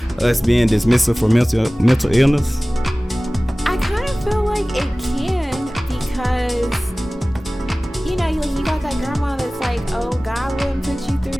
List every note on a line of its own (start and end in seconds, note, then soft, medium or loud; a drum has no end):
0.00 0.15 E1 loud
0.00 2.34 E3 medium
0.00 6.21 A3 medium
0.00 2.34 C#4 medium
0.09 closed hi-hat soft
0.09 low conga medium
0.09 cabasa soft
0.20 1.11 E1 loud
0.20 0.32 F#4 loud
0.20 mid tom loud
0.20 open hi-hat medium
0.20 cabasa medium
0.34 closed hi-hat soft
0.34 mid tom medium
0.34 high conga medium
0.34 cabasa soft
0.44 0.57 F#3 medium
0.44 2.36 F#4 loud
0.44 kick loud
0.44 closed hi-hat medium
0.44 high conga medium
0.44 cabasa medium
0.58 closed hi-hat soft
0.58 cabasa soft
0.68 0.81 C#4 loud
0.68 open hi-hat medium
0.68 cabasa medium
0.82 0.92 F#4 medium
0.82 closed hi-hat soft
0.82 cabasa soft
0.92 kick loud
0.92 clap loud
0.92 open hi-hat medium
0.92 cabasa medium
1.06 1.15 B3 loud
1.06 cabasa soft
1.16 1.26 A1 loud
1.16 1.29 B3 loud
1.16 open hi-hat medium
1.16 cabasa medium
1.30 1.40 B3 medium
1.30 closed hi-hat medium
1.30 mid tom medium
1.30 low conga medium
1.30 cabasa soft
1.41 kick loud
1.41 closed hi-hat medium
1.41 high conga medium
1.41 cabasa medium
1.54 cabasa soft
1.65 1.72 C#4 loud
1.65 mid tom medium
1.65 open hi-hat medium
1.65 high conga medium
1.65 low conga medium
1.65 cabasa medium
1.79 1.88 E4 medium
1.79 cabasa soft
1.89 1.99 C#2 medium
1.89 1.97 A3 medium
1.89 kick loud
1.89 clap loud
1.89 closed hi-hat medium
1.89 cabasa medium
2.03 2.10 A1 loud
2.03 2.09 A3 medium
2.03 closed hi-hat soft
2.03 mid tom medium
2.03 high conga medium
2.03 cabasa soft
2.13 2.31 E1 medium
2.13 2.21 B4 medium
2.13 open hi-hat medium
2.13 high conga medium
2.13 cabasa loud
2.27 2.37 C#4 medium
2.27 closed hi-hat soft
2.27 cabasa soft
2.38 3.05 B1 loud
2.38 6.21 D3 medium
2.38 6.21 F#3 medium
2.38 2.72 B3 medium
2.38 4.29 B3 medium
2.38 2.50 B3 medium
2.38 2.72 D4 medium
2.38 2.72 F#4 medium
2.38 6.21 F#4 medium
2.38 2.72 A4 loud
2.38 kick loud
2.38 closed hi-hat medium
2.38 cabasa medium
2.53 cabasa soft
2.61 open hi-hat medium
2.61 cabasa medium
2.76 3.08 B3 medium
2.76 3.08 D4 medium
2.76 3.08 F#4 medium
2.76 3.08 A4 loud
2.76 closed hi-hat soft
2.76 cabasa soft
2.86 2.99 F#4 medium
2.86 kick loud
2.86 clap loud
2.86 closed hi-hat medium
2.86 cabasa medium
3.00 3.05 F#3 medium
3.10 3.20 B1 loud
3.10 3.23 B3 loud
3.10 3.32 B3 medium
3.10 3.32 D4 medium
3.10 3.32 F#4 medium
3.10 3.32 A4 medium
3.10 open hi-hat loud
3.10 cabasa medium
3.24 3.30 D4 medium
3.24 closed hi-hat soft
3.24 cabasa soft
3.34 3.47 F#3 medium
3.34 3.42 B3 loud
3.34 3.42 D4 medium
3.34 3.41 F#4 medium
3.34 3.41 A4 loud
3.34 kick loud
3.34 closed hi-hat medium
3.34 mid tom medium
3.34 high conga medium
3.34 cabasa medium
3.49 low conga loud
3.49 cabasa soft
3.58 4.02 F#1 loud
3.58 3.69 B3 medium
3.58 3.69 D4 medium
3.58 3.72 D4 medium
3.58 3.69 F#4 medium
3.58 3.69 A4 loud
3.58 open hi-hat loud
3.58 cabasa loud
3.72 3.93 B3 medium
3.72 3.82 B3 medium
3.72 3.93 D4 medium
3.72 3.93 F#4 medium
3.72 3.93 A4 medium
3.72 cabasa soft
3.82 3.96 E4 medium
3.82 kick loud
3.82 clap loud
3.82 closed hi-hat medium
3.82 cabasa medium
3.97 4.29 B3 medium
3.97 4.29 D4 medium
3.97 4.29 F#4 medium
3.97 4.29 A4 loud
3.97 closed hi-hat soft
3.97 low conga loud
3.97 cabasa soft
4.07 4.99 F#1 loud
4.07 4.20 F#4 loud
4.07 mid tom medium
4.07 open hi-hat loud
4.07 cabasa medium
4.21 closed hi-hat soft
4.21 mid tom medium
4.21 high conga medium
4.21 cabasa soft
4.31 4.44 F#3 medium
4.31 4.66 B3 medium
4.31 4.66 D4 medium
4.31 4.66 F#4 medium
4.31 4.66 A4 loud
4.31 10.08 C#5 medium
4.31 kick loud
4.31 closed hi-hat medium
4.31 cabasa soft
4.46 cabasa soft
4.55 4.68 D4 loud
4.55 open hi-hat medium
4.55 cabasa loud
4.69 5.01 B3 medium
4.69 5.01 D4 medium
4.69 4.79 F#4 medium
4.69 5.01 F#4 medium
4.69 5.01 A4 loud
4.69 closed hi-hat soft
4.69 cabasa soft
4.79 kick loud
4.79 clap loud
4.79 closed hi-hat medium
4.79 cabasa medium
4.93 5.02 B3 loud
5.03 5.13 B1 loud
5.03 5.16 B3 loud
5.03 5.25 B3 medium
5.03 5.25 D4 medium
5.03 5.25 F#4 medium
5.03 5.25 A4 medium
5.03 open hi-hat medium
5.03 cabasa medium
5.17 5.27 B3 medium
5.17 closed hi-hat soft
5.17 mid tom medium
5.17 cabasa soft
5.28 5.35 B3 loud
5.28 5.35 D4 medium
5.28 5.35 F#4 medium
5.28 5.35 A4 loud
5.28 kick loud
5.28 closed hi-hat medium
5.28 high conga medium
5.28 cabasa medium
5.42 cabasa soft
5.52 5.63 B3 medium
5.52 5.63 D4 medium
5.52 5.63 F#4 medium
5.52 5.63 A4 loud
5.52 mid tom medium
5.52 open hi-hat loud
5.52 high conga medium
5.52 low conga loud
5.52 cabasa medium
5.66 5.87 B3 medium
5.66 5.87 D4 medium
5.66 5.87 F#4 medium
5.66 5.87 A4 medium
5.66 cabasa soft
5.76 5.86 D2 loud
5.76 5.89 E4 medium
5.76 kick loud
5.76 clap loud
5.76 closed hi-hat medium
5.76 cabasa soft
5.90 5.97 B1 medium
5.90 6.22 B3 medium
5.90 6.22 D4 medium
5.90 6.22 F#4 medium
5.90 6.22 A4 loud
5.90 closed hi-hat soft
5.90 mid tom medium
5.90 high conga loud
5.90 cabasa soft
6.01 6.18 F#1 medium
6.01 open hi-hat loud
6.01 high conga medium
6.01 cabasa medium
6.14 6.24 B3 medium
6.14 closed hi-hat soft
6.14 cabasa soft
6.24 6.92 A1 loud
6.24 10.08 E3 medium
6.24 11.36 A3 medium
6.24 6.37 B3 medium
6.24 6.59 C#4 medium
6.24 6.59 E4 medium
6.24 6.59 G4 medium
6.24 6.59 A4 loud
6.24 kick loud
6.24 closed hi-hat medium
6.24 cabasa medium
6.38 cabasa soft
6.49 open hi-hat medium
6.49 cabasa loud
6.63 6.95 C#4 medium
6.63 6.95 E4 medium
6.63 6.95 G4 medium
6.63 6.95 A4 medium
6.63 closed hi-hat soft
6.63 cabasa soft
6.73 6.86 F#4 medium
6.73 kick loud
6.73 clap loud
6.73 closed hi-hat medium
6.73 cabasa medium
6.87 6.93 F#3 medium
6.97 7.07 A1 loud
6.97 7.10 B3 loud
6.97 7.19 C#4 medium
6.97 7.19 E4 medium
6.97 7.19 G4 medium
6.97 7.19 A4 medium
6.97 open hi-hat loud
6.97 cabasa loud
7.11 7.17 C#4 medium
7.11 closed hi-hat soft
7.11 cabasa soft
7.21 7.34 F#3 medium
7.21 7.29 C#4 loud
7.21 7.29 E4 medium
7.21 7.29 G4 medium
7.21 7.29 A4 loud
7.21 kick loud
7.21 closed hi-hat medium
7.21 mid tom medium
7.21 high conga medium
7.21 cabasa medium
7.35 low conga loud
7.35 cabasa soft
7.45 7.89 E1 loud
7.45 7.56 C#4 medium
7.45 7.59 C#4 medium
7.45 7.56 E4 medium
7.45 7.56 G4 medium
7.45 7.56 A4 loud
7.45 open hi-hat medium
7.45 cabasa medium
7.59 7.69 B3 medium
7.59 7.80 C#4 medium
7.59 7.80 E4 medium
7.59 7.80 G4 medium
7.59 7.80 A4 medium
7.59 cabasa soft
7.70 7.83 E4 medium
7.70 kick loud
7.70 clap loud
7.70 closed hi-hat medium
7.70 cabasa soft
7.83 8.16 C#4 medium
7.83 8.16 E4 medium
7.83 8.16 G4 medium
7.83 8.16 A4 loud
7.83 closed hi-hat soft
7.83 low conga medium
7.83 cabasa soft
7.94 8.86 E1 loud
7.94 8.07 F#4 loud
7.94 mid tom medium
7.94 open hi-hat loud
7.94 cabasa loud
8.08 closed hi-hat soft
8.08 mid tom medium
8.08 high conga medium
8.08 cabasa soft
8.18 8.31 F#3 medium
8.18 8.53 C#4 medium
8.18 8.53 E4 medium
8.18 8.53 G4 medium
8.18 10.10 A4 medium
8.18 8.53 A4 loud
8.18 kick loud
8.18 closed hi-hat medium
8.18 cabasa medium
8.33 cabasa soft
8.42 8.55 C#4 loud
8.42 open hi-hat medium
8.42 cabasa loud
8.56 8.88 C#4 medium
8.56 8.88 E4 medium
8.56 8.66 F#4 medium
8.56 8.88 G4 medium
8.56 8.88 A4 loud
8.56 closed hi-hat soft
8.56 high conga medium
8.56 cabasa soft
8.67 kick loud
8.67 clap loud
8.67 open hi-hat medium
8.67 cabasa medium
8.81 8.90 B3 loud
8.81 cabasa soft
8.91 9.00 A1 loud
8.91 9.03 B3 loud
8.91 9.12 C#4 medium
8.91 9.12 E4 medium
8.91 9.12 G4 medium
8.91 9.12 A4 medium
8.91 open hi-hat medium
8.91 cabasa loud
9.05 9.14 B3 medium
9.05 closed hi-hat soft
9.05 mid tom medium
9.05 cabasa soft
9.15 9.22 C#4 medium
9.15 9.22 E4 medium
9.15 9.22 G4 medium
9.15 9.22 A4 loud
9.15 kick loud
9.15 closed hi-hat medium
9.15 high conga loud
9.15 cabasa medium
9.29 cabasa soft
9.39 9.50 C#4 medium
9.39 9.50 E4 medium
9.39 9.52 E4 medium
9.39 9.50 G4 medium
9.39 9.50 A4 loud
9.39 mid tom medium
9.39 open hi-hat medium
9.39 high conga loud
9.39 low conga medium
9.39 cabasa medium
9.53 9.74 C#4 medium
9.53 9.74 E4 medium
9.53 9.74 G4 medium
9.53 9.74 A4 medium
9.53 cabasa soft
9.63 9.73 C#2 loud
9.63 9.71 F#3 loud
9.63 kick loud
9.63 clap loud
9.63 closed hi-hat medium
9.63 cabasa medium
9.77 9.84 A1 loud
9.77 10.09 C#4 medium
9.77 10.09 E4 medium
9.77 10.09 G4 medium
9.77 10.09 A4 loud
9.77 closed hi-hat soft
9.77 mid tom medium
9.77 high conga loud
9.77 cabasa soft
9.88 10.05 E1 medium
9.88 10.00 F#4 loud
9.88 open hi-hat medium
9.88 high conga loud
9.88 cabasa medium
10.01 10.11 E4 medium
10.01 closed hi-hat soft
10.01 cabasa soft
10.12 10.79 B1 loud
10.12 11.36 D3 medium
10.12 11.36 F#3 medium
10.12 10.46 B3 medium
10.12 11.36 B3 medium
10.12 10.24 B3 medium
10.12 10.46 D4 medium
10.12 10.46 F#4 medium
10.12 11.36 F#4 loud
10.12 10.46 A4 medium
10.12 kick loud
10.12 closed hi-hat medium
10.12 cabasa medium
10.26 cabasa soft
10.36 open hi-hat medium
10.36 cabasa medium
10.49 10.82 B3 medium
10.49 10.82 D4 medium
10.49 10.82 F#4 medium
10.49 10.82 A4 loud
10.49 closed hi-hat soft
10.49 cabasa soft
10.60 10.73 F#4 medium
10.60 kick loud
10.60 clap loud
10.60 closed hi-hat medium
10.60 cabasa medium
10.74 10.80 F#3 medium
10.84 10.94 B1 loud
10.84 11.06 B3 medium
10.84 10.98 B3 loud
10.84 11.06 D4 medium
10.84 11.06 F#4 medium
10.84 11.06 A4 medium
10.84 open hi-hat medium
10.84 cabasa medium
10.98 11.04 D4 medium
10.98 closed hi-hat soft
10.98 cabasa soft
11.08 11.21 F#3 medium
11.08 11.16 B3 loud
11.08 11.16 D4 medium
11.08 11.16 F#4 medium
11.08 11.16 A4 loud
11.08 kick loud
11.08 closed hi-hat medium
11.08 mid tom medium
11.08 high conga medium
11.08 cabasa medium
11.23 low conga medium
11.23 cabasa soft
11.32 11.36 F#1 loud
11.32 11.36 B3 medium
11.32 11.36 D4 medium
11.32 11.36 F#4 medium
11.32 11.36 A4 loud
11.32 open hi-hat medium
11.32 cabasa loud